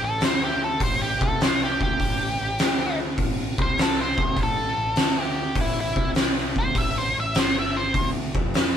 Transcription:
0.02 A1 A4
0.21 D2 C5, snare, open hi-hat
0.44 G4
0.64 A4
0.80 A1 C5, kick, open hi-hat
1.02 G4
1.21 C2 A4, kick
1.41 C5, snare, open hi-hat
1.64 G4
1.80 D2 G4, kick
2.00 A1, kick, open hi-hat
2.40 A1
2.59 D2, snare, open hi-hat
3.18 A1, kick, open hi-hat
3.58 C2 C5, kick
3.78 snare, open hi-hat
3.82 A4
4.01 C5
4.18 D2, kick
4.37 A1, kick, open hi-hat
4.43 A4
4.77 A1
4.96 D2, snare, open hi-hat
5.20 G4
5.55 A1, kick, open hi-hat
5.61 E4
5.81 E4
5.96 C2, kick
6.15 snare, open hi-hat
6.37 snare
6.56 D2 C5, kick
6.75 A1 E5, kick, open hi-hat
6.98 C5
7.17 A1 E5
7.35 G1, snare, open hi-hat
7.39 C5
7.59 E5
7.77 C5
7.94 D2, kick, open hi-hat
8.35 F2, kick
8.54 snare, open hi-hat

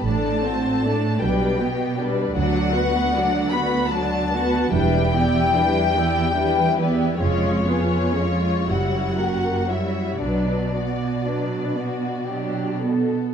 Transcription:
0.03 A1 A2 A3 D4 A4 D5 A5
0.43 C4 F#4 C5
0.82 A3 D4 A4 D5
1.21 B1 B2 G3 D4 B4 D5 G5
1.59 B3 G4 B4
1.97 G3 D4 B4 D5
2.35 D2 F#3 D4 F#4 D5 F#5
2.73 B3 F#4 B4 F#5
3.13 F#3 D4 F#4 D5
3.50 B3 F#4 B4 F#5 B5
3.90 F#3 D4 F#4 D5 A5
4.31 B3 F#4 B4 F#5
4.71 E1 E2 G3 D4 E4 B4 G5
5.12 B3 E4 G4 D5
5.54 G3 D4 E4 B4
5.94 B3 E4 G4 D5
6.35 G3 D4 E4 B4
6.77 B3 E4 G4 B4 D5
7.19 F1 F2 G#3 C#4 F4 C#5
7.65 B3 F4 G#4 B4
8.15 G#3 C#4 F4 C#5
8.68 F#1 F#2 G3 E4 F#4 C#5 F#5
9.18 A#3 F#4 G4 A#4
9.69 G3 E4 F#4 C#5 E5
10.21 B1 B2 F#3 D4 B4 D5
10.73 B3 F#4 D5
11.25 F#3 D4 B4
11.75 B3 F#4
12.27 F#3 D4 G4
12.82 B3 A4

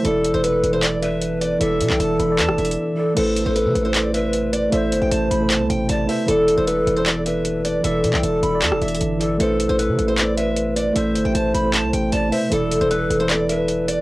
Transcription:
0.03 E1 E3 B3 D4 E4 A4, closed hi-hat
0.07 D5
0.25 closed hi-hat
0.34 E1 C5
0.44 B4, closed hi-hat
0.63 E1, closed hi-hat
0.71 E3 E4 A4 C5
0.76 B4
0.83 D5, clap, closed hi-hat
1.02 B4 E5, closed hi-hat
1.22 closed hi-hat
1.41 D5, closed hi-hat
1.58 E1 E3 E4 A4 E5, closed hi-hat
1.63 D5
1.80 B2, closed hi-hat
1.90 B1 G5, clap
2.00 E1 A5, closed hi-hat
2.19 E1 B5, closed hi-hat
2.27 E3 E4 A4
2.32 D5
2.39 E2 A5, clap, closed hi-hat
2.49 E1, cross-stick
2.58 E1 E5, closed hi-hat
2.65 closed hi-hat
2.71 closed hi-hat
2.95 E3 E4 A4
2.99 D5
3.14 A1 B2 C3 A3 E4 A4 B4, closed hi-hat, crash
3.19 C5
3.36 closed hi-hat
3.46 A1 C5
3.56 B4, closed hi-hat
3.65 C3
3.75 A1, closed hi-hat
3.82 A3 E4 B4 C5
3.87 C5
3.95 D5, clap, closed hi-hat
4.14 B4 E5, closed hi-hat
4.33 closed hi-hat
4.53 D5, closed hi-hat
4.70 A1 A3 E4 A4 C5 E5, closed hi-hat
4.75 C5
4.92 G1, closed hi-hat
5.02 A1 G5
5.11 A1 A5, closed hi-hat
5.31 A1 B5, closed hi-hat
5.38 A3 E4 A4
5.43 C5
5.50 A5, clap, closed hi-hat
5.60 C2
5.70 A1 G5, closed hi-hat
5.89 A1 D5 A5, closed hi-hat
6.06 A3 E4 B4 C5 E5, open hi-hat
6.11 C5
6.26 E1 E3 D4 E4 A4, closed hi-hat
6.31 D5
6.48 closed hi-hat
6.58 E1 C5
6.67 B4, closed hi-hat
6.87 E1, closed hi-hat
6.94 E3 E4 A4 C5
6.99 B4
7.06 D5, clap, closed hi-hat
7.26 B4 E5, closed hi-hat
7.45 closed hi-hat
7.65 D5, closed hi-hat
7.82 E1 E3 E4 A4 E5, closed hi-hat
7.87 D5
8.04 B2, closed hi-hat
8.13 B1 G5, clap
8.23 E1 A5, closed hi-hat
8.43 E1 B5, closed hi-hat
8.50 E3 E4 A4
8.55 D5
8.62 E2 A5, clap, closed hi-hat
8.72 E1, cross-stick
8.82 E1 E5, closed hi-hat
8.88 closed hi-hat
8.95 closed hi-hat
9.01 G1, closed hi-hat
9.18 E3 E4 A4, closed hi-hat
9.23 D5
9.38 A1 C3 A3 E4 A4 B4, closed hi-hat
9.42 C5
9.60 closed hi-hat
9.69 A1 C5
9.79 B4, closed hi-hat
9.89 C3
9.98 A1, closed hi-hat
10.06 A3 E4 B4 C5
10.11 C5
10.18 D5, clap, closed hi-hat
10.37 B4 E5, closed hi-hat
10.57 closed hi-hat
10.76 D5, closed hi-hat
10.93 A1 A3 E4 A4 C5 E5, closed hi-hat
10.98 C5
11.15 G1, closed hi-hat
11.25 A1 G5
11.35 A1 A5, closed hi-hat
11.54 A1 B5, closed hi-hat
11.62 A3 E4 A4
11.67 C5
11.74 A5, clap, closed hi-hat
11.83 C2
11.93 A1 G5, closed hi-hat
12.12 A1 D5 A5, closed hi-hat
12.29 A3 E4 B4 C5 E5, open hi-hat
12.34 C5
12.49 E1 E3 B3 D4 E4 A4, closed hi-hat
12.54 D5
12.71 closed hi-hat
12.81 E1 C5
12.91 B4, closed hi-hat
13.10 E1, closed hi-hat
13.18 E3 E4 A4 C5
13.22 B4
13.30 D5, clap, closed hi-hat
13.49 B4 E5, closed hi-hat
13.68 closed hi-hat
13.88 D5, closed hi-hat

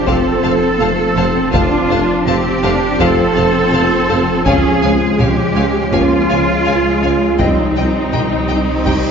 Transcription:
Already playing: F1 F3 C4 F4 C5
0.07 F1 F3 C4 A4 C5 F5 A5, taiko
0.43 F1 C5 F5 A5
0.80 F1 A3 C5 F5 A5
1.17 F1 C4 C5 F5 A5
1.52 F1 F3 C4 D4 F4 C5 F5 A5, taiko
1.89 F1 C5 F5 A5
2.26 F1 C4 G4 C5 F5 A5
2.62 F1 D4 C5 F5 A5
2.99 F1 F3 C4 A4 C5 F5 A5, taiko
3.35 F1 C5 F5 A5
3.72 F1 C5 F5 A5
4.09 F1 C5 F5 A5
4.45 C#2 F3 G#3 C#4 G#4 C#5 F5 G#5, taiko
4.82 C#2 G#3 C#5 F5 G#5
5.18 C#2 G4 C#5 F5 G#5, taiko mid
5.56 C#2 C#5 F5 G#5
5.91 C#2 F3 A#3 C#4 F4 C#5 F5 G#5, taiko
6.29 C#2 G#3 C#5 F5 G#5
6.65 C#2 C#5 F5 G#5
7.02 C#2 C#5 F5 G#5
7.38 C2 D#3 G3 C4 D#4 G4 C5 D#5 G5, taiko, cymbal swell
7.76 C2 D#5 G5
8.12 C2 D#5 G5, taiko mid
8.48 C2 D#5 G5
8.85 C2 G3 D#4 D#5 G5, taiko

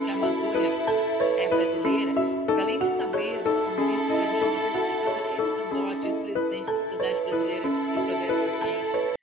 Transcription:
Already playing: C#4 E4 A4
0.22 F#4 E5
0.55 E4 B4
0.87 A4 A5
1.20 B4 C#5
1.51 E4 B4
1.84 C#4 A4
2.17 F#4 E5
2.48 D#4 E4 A4
2.81 F#4 F#5
3.13 G#4 C#5
3.46 D#4 A4
3.78 C#4 G#4
4.10 E4 D#5
4.41 D#4 A4
4.74 F#4 F#5
5.06 G#4 C#5
5.39 D#4 A4
5.71 C#4 G#4
6.03 E4 D#5
6.35 E4 A4 B4
6.68 A4 A5
7.00 B4 C#5
7.32 E4 B4
7.64 C#4 A4
7.97 F#4 E5
8.29 E4 B4
8.61 A4 A5
8.94 B4 C#5

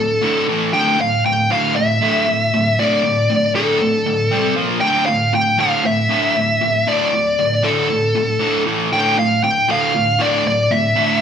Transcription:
Already playing: D2 A2 A4
0.21 D2 A2 D3
0.48 A2 E3 A3
0.73 D2 A2 D3 G5
0.99 D2 A2 F5
1.25 D2 A2 G5
1.50 D2 A2 D3 F5
1.76 D2 A2 E5
2.02 D2 A2 D3
2.27 D2 A2
2.54 D2 A2
2.79 D2 A2 D3 D5
3.04 D2 A2
3.30 D2 A2
3.55 D2 A2 D3 A4
3.81 D2 A2
4.06 D2 A2
4.31 C3 G3 C4
4.56 A#2 F3 A#3
4.81 D2 A2 D3 G5
5.06 D2 A2 F5
5.33 D2 A2 G5
5.58 D2 A2 D3 F5
5.84 D2 A2 E5
6.10 D2 A2 D3
6.36 D2 A2
6.61 D2 A2
6.87 D2 A2 D3 D5
7.13 D2 A2
7.39 D2 A2
7.63 D2 A2 D3 A4
7.90 D2 A2
8.15 D2 A2
8.39 D2 A2 D3
8.66 A2 E3 A3
8.92 D2 A2 D3 G5
9.17 D2 A2 F5
9.43 D2 A2 G5
9.68 D2 A2 D3 F5
9.95 D2 A2
10.19 D2 A2 D3 D5
10.44 D2 A2 D5
10.71 D2 A2 E5
10.95 D2 A2 D3

